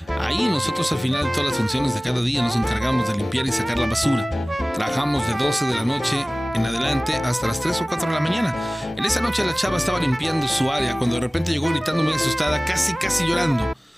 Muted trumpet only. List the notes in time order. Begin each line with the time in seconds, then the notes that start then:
0.09 E4
0.26 F4
0.40 A4
0.55 C5
1.13 D5
1.24 C5
1.53 A#4
1.70 A4
2.37 F4
2.51 G4
2.64 A4
2.81 C5
3.37 A#4
3.51 A4
3.65 A#4
3.77 D5
3.93 E5
4.49 C#5
4.62 E4
4.79 F4
5.19 A4
5.33 G4
5.72 A#4
5.89 A4
6.00 G4
6.16 F4
6.27 E4
6.75 F4
6.87 G4
7.04 A4
7.31 B4
7.44 C5
7.61 B4
7.72 A4
7.88 G4
8.01 E4
8.99 G4
9.09 A4
9.26 B4
9.54 C5
9.67 D5
9.95 B4
10.12 A4
10.24 G4
11.65 B4
11.81 D#5
11.93 D5
12.12 C5
12.38 B4
12.52 A4
12.96 C5
13.09 B4
13.36 B4
13.53 E4